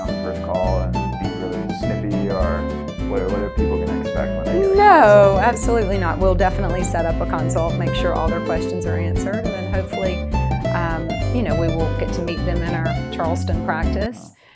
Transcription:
X:1
M:4/4
L:1/8
Q:"Swing" 1/4=205
K:Dmix
V:1 name="Steel-string acoustic guitar"
d3 e d z a g | f3 g e z e d | c3 d2 B c2 | A2 B ^c3 e d |
c3 d B c2 d | =f2 z d2 c g e- | e3 d d c2 B | c A4- A f e |
d3 =f d z a g | e3 =f d z e d | B3 d2 B g f- | f6 e d |]
V:2 name="Steel-string acoustic guitar"
[E,B,DG] [B,DG] [E,B,DG] z [E,B,DG] z [E,B,DG] z | [E,G,^CEA] [CEA] [E,G,CEA] z [E,G,CEA] z [E,G,CEA] z | [D,A,CFA] [CFA] [D,A,CFA] z [D,A,CFA] z [D,A,CFA] z | [D,A,CFA] [CFA] [D,A,CFA] z [E,G,^CEA] z [E,G,CEA] z |
[D,A,CFA] [CFA] [D,A,CFA] z [D,A,CFA] z [D,A,CFA] z | [D,=F,B,DG] [B,DG] [D,F,B,DG] z [D,F,B,DG] z [D,F,B,DG] z | [D,A,CFA] [CFA] [D,A,CFA] z [D,A,CFA] z [D,A,CFA] z | [E,G,CEA] [CEA] [E,G,CEA] z [D,A,CFA] z [D,A,CFA] z |
[D,=F,B,DG] [B,DG] [D,F,B,DG] z [D,F,B,DG] z [D,F,B,DG] z | [D,=F,B,DG] [B,DG] [D,F,B,DG] z [D,F,B,DG] z [D,F,B,DG] z | [D,=F,B,DG] [B,DG] [D,F,B,DG] z [D,F,B,DG] z [D,F,B,DG] z | [D,A,CFA] [CFA] [D,A,CFA] z [D,A,CFA] z [D,A,CFA] z |]
V:3 name="Steel-string acoustic guitar"
[E,G,DEB] z [E,G,DEB] z [E,G,DEB] z [E,G,DEB] z | [E,G,^CEA] z [E,G,CEA] z [E,G,CEA] z [E,G,CEA] z | [D,A,CFA] z [D,A,CFA] z [D,A,CFA] z [D,A,CFA] z | [D,A,CFA] z [D,A,CFA] z [E,G,^CEA] z [E,G,CEA] z |
z8 | z8 | z8 | z8 |
z8 | z8 | [D,=F,B,DG] z [D,F,B,DG] z [D,F,B,DG] z [D,F,B,DG] z | [D,A,CFA] z [D,A,CFA] z [D,A,CFA] z [D,A,CFA] z |]
V:4 name="Upright bass" clef=bass
E,,4 B,,,4 | A,,,4 E,,,4 | D,,4 A,,,4 | D,,4 A,,,4 |
D,,2 C,,2 D,,2 A,,,2 | G,,,2 F,,,2 =F,,,2 G,,,2 | A,,,2 B,,,2 C,,2 A,,,2 | A,,2 G,,2 F,,2 A,,2 |
G,,2 =F,, z D,,2 C,,2 | B,,,2 A,,,2 G,,,2 =F,,,2 | G,,,2 A,,, z B,,,2 C,,2 | D,,2 F,,2 A,,2 D,,2 |]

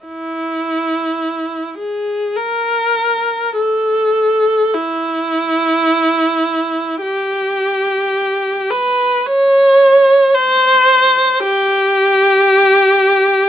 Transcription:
X:1
M:3/4
L:1/8
Q:1/4=53
K:Elyd
V:1 name="Viola"
E3 G A2 | =A2 E4 | =G3 B c2 | ^B2 =G4 |]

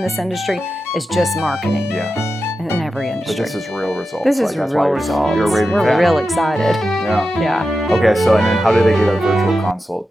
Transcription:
X:1
M:3/4
L:1/16
Q:1/4=113
K:D
V:1 name="Violin"
f2 g2 a2 c'2 a2 g2 | d2 e2 f2 a2 f2 e2 | d8- d2 z2 | D2 E2 F2 A2 F2 E2 |
A2 G2 F2 E2 D2 F2 | f a f a f a f a e g e g |]
V:2 name="Violin"
z4 c4 B4 | B4 A4 G4 | z4 F4 F4 | D2 E2 F2 A2 F2 E2 |
A2 G2 F2 E2 D2 F2 | A d A d A d A d G B G B |]
V:3 name="Viola"
z4 C4 E4 | ^E4 D4 C4 | z4 D4 D4 | D2 E2 F2 A2 F2 E2 |
A2 G2 F2 E2 D2 F2 | A2 B2 A2 G2 F2 E2 |]
V:4 name="Cello" clef=bass
A,,4 z4 G,,4 | ^G,,4 A,,4 A,,4 | D,4 z8 | D,,2 E,,2 F,,2 A,,2 F,,2 E,,2 |
A,,2 G,,2 F,,2 E,,2 D,,2 F,,2 | F,,4 F,,4 G,,4 |]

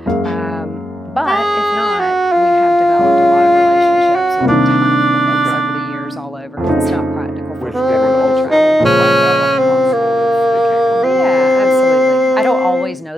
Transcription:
X:1
M:4/4
L:1/16
Q:"Swing" 1/4=55
K:Bbm
V:1 name="Tenor saxophone"
z4 A2 G2 F6 G2 | =D6 z6 C2 E2 | D2 C2 B,4 C6- C z |]
V:2 name="Grand piano" clef=bass
[G,,G,A,B,f]8- [G,,G,A,B,f]2 [G,A,D]6 | [C,E,=G,B,=D]8 [F,,_D,F,=A,E]8 | [B,,D,F,A,c]16 |]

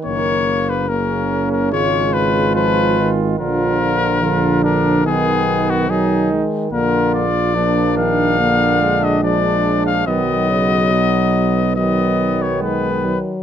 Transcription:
X:1
M:4/4
L:1/16
Q:1/4=72
K:Bbphr
V:1 name="Trumpet"
d3 c B3 B d2 c2 c3 z | B6 B2 A3 G A2 z2 | B2 =d4 f4- f e d3 f | ^d8 d3 _d =B3 z |]
V:2 name="Trumpet"
B,4 D4 F8 | F4 F2 =D2 C4 E2 z2 | F4 =D8 D4 | =B,8 B,6 z2 |]
V:3 name="French horn" clef=bass
B,4 B,4 A,8 | F,4 =D,4 E,4 G,2 A,2 | B,2 z2 B,4 B,2 A,6 | ^F,8 F,4 A,2 F,2 |]
V:4 name="Trombone" clef=bass
E,2 z2 D,8 F,2 E,2 | =D,2 D,2 F,4 E,4 E,4 | =D,2 z2 F,2 E,2 D,4 F,4 | ^D,2 _D,2 =B,,4 ^D,8 |]
V:5 name="Tuba" clef=bass
G,,,8 A,,,8 | B,,,8 C,,6 z2 | B,,,16 | =B,,,12- B,,,2 z2 |]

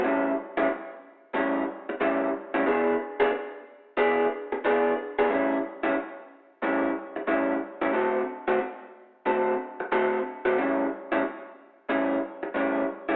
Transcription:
X:1
M:4/4
L:1/16
Q:"Swing" 1/4=91
K:Amix
V:1 name="Clean electric guitar"
[A,,G,CE] z2 [A,,G,CE] z4 [A,,G,CE] z3 [A,,G,CE] z2 [A,,G,CE] | [E,B,D^G] z2 [E,B,DG] z4 [E,B,DG] z3 [E,B,DG] z2 [E,B,DG] | [A,,G,CE] z2 [A,,G,CE] z4 [A,,G,CE] z3 [A,,G,CE] z2 [A,,G,CE] | [D,A,=CF] z2 [D,A,CF] z4 [D,A,CF] z3 [D,A,CF] z2 [D,A,CF] |
[A,,G,CE] z2 [A,,G,CE] z4 [A,,G,CE] z3 [A,,G,CE] z2 [A,,G,CE] |]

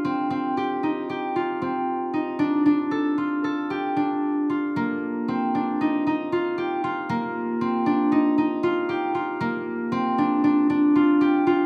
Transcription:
X:1
M:9/8
L:1/8
Q:3/8=77
K:Cdor
V:1 name="Harp"
C C G E G F C2 E | D D A F A G D2 F | B,2 C D E E F G F | B,2 C D E E F G F |
B,2 C D D D F G F |]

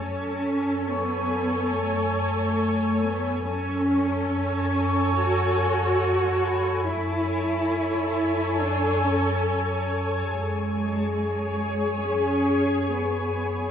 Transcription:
X:1
M:4/4
L:1/8
Q:1/4=70
K:F#m
V:1 name="Vibraphone"
z2 [cc']6 | z3 [cc']4 b- | b4- b z3 | z8 |]
V:2 name="Violin section"
g8 | g8 | g8 | g8 |]
V:3 name="Synth texture"
[Acg]8 | [Acg]8 | [Acg]8 | [Gcg]8 |]
V:4 name="Viola section"
[Ac]8 | [Ac]8 | [Ac]8 | [Gc]8 |]
V:5 name="Cello section"
C2 B,2 A,3 B, | C4 F4 | E4 D C2 z | G,4 C2 B,2 |]
V:6 name="Double bass section" clef=bass
F,,8 | F,,8 | F,,8 | F,,8 |]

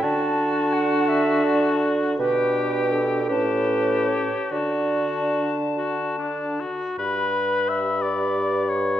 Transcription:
X:1
M:6/8
L:1/8
Q:3/8=54
K:D
V:1 name="Flute"
a6 | g3 a3 | a4- a z | b6 |]
V:2 name="Clarinet"
a2 f e d z | B2 A B2 c | d3 z3 | z3 B3 |]
V:3 name="Oboe"
F6 | G3 G3 | F3 F D F | B2 e d2 c |]
V:4 name="French horn"
D6 | D3 C3 | D4- D z | G6 |]
V:5 name="Bassoon" clef=bass
D,6 | B,,3 A,,3 | D,4- D, z | G,,6 |]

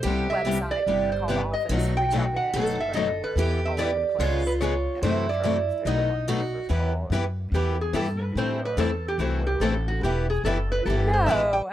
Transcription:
X:1
M:4/4
L:1/8
Q:"Swing" 1/4=144
K:Em
V:1 name="Resonator guitar played with a steel bar"
c e2 d2 c B ^d- | ^d g2 f2 e d B- | B e d2 ^c B c2 | c d2 z ^d3 z |
z4 G ^G A B | c B A G F G A F | G ^G A B A c e =g |]
V:2 name="Steel-string acoustic guitar"
G8 | F4 A4 | G4 ^E4 | E4 ^D2 F2 |
z8 | z8 | z8 |]
V:3 name="Steel-string acoustic guitar"
[C,G,B,EG] z [C,G,B,EG] z [C,G,B,EG] z [C,G,B,EG] z | [B,,^D,F,B,^DA] z [B,,D,F,B,DA] z [B,,D,F,B,DA] z [B,,D,F,B,DA] z | [E,B,EGB] z [E,B,EGB] z [^C,^G,B,^E^G] z [C,G,B,EG] z | [F,CEA] z [F,CEA] z [B,,^D,F,B,^DA] z [B,,D,F,B,DA] z |
[E,B,EGB] z [E,B,EGB] z [E,B,EGB] z [E,B,EGB] z | [E,A,CEA] z [E,A,CEA] z [E,A,CEA] z [E,A,CEA] z | [E,B,EGB] z [E,B,EGB] z [E,B,EGB] z [E,B,EGB] z |]
V:4 name="Steel-string acoustic guitar"
[C,G,B,EG] z [C,G,B,EG] z [C,G,B,EG] z [C,G,B,EG] z | [B,,F,A,^DF] z [B,,F,A,DF] z [B,,F,A,DF] z [B,,F,A,DF] z | [E,B,EG] z [E,B,EG] z [^C,^G,B,^E^G] z [C,G,B,EG] z | [C,E,A,EF] z [C,E,A,EF] z [B,,F,A,^DF] z [B,,F,A,DF] z |
[E,B,EG] z [E,B,EG] z [E,B,EG] z [E,B,EG] z | [E,A,CEA] z [E,A,CEA] z [E,A,CEA] z [E,A,CEA] z | [E,B,EG] z [E,B,EG] z [E,B,EG] z [E,B,EG] z |]
V:5 name="Upright bass" clef=bass
C,,4 G,,,4 | B,,,4 F,,,4 | E,,4 ^C,,4 | F,,4 B,,,4 |
E,,2 F,,2 E,,2 G,,2 | A,,2 E,,2 C,,2 A,,,2 | E,,,2 F,,,2 G,,,2 A,,,2 |]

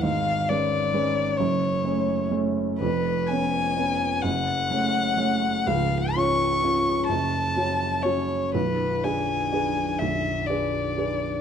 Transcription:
X:1
M:6/8
L:1/8
Q:3/8=42
K:F#m
V:1 name="Violin"
=f d2 c2 z | B g2 f3 | ^e c'2 a2 c | B g2 e d2 |]
V:2 name="Grand piano"
[G,,,G,,] [G,CB] [G,CB] [F,,,F,,] [A,Cc] [A,Cc] | [^E,,,^E,,] [B,Cc] [B,Cc] [F,,,F,,] [A,Cc] [A,Cc] | [C,,,C,,] [C^Ec] [CEc] [F,,,F,,] [CFc] [CFc] | [B,,,,B,,,] [DGB] [DGB] [B,,,,B,,,] [DGB] [DGB] |]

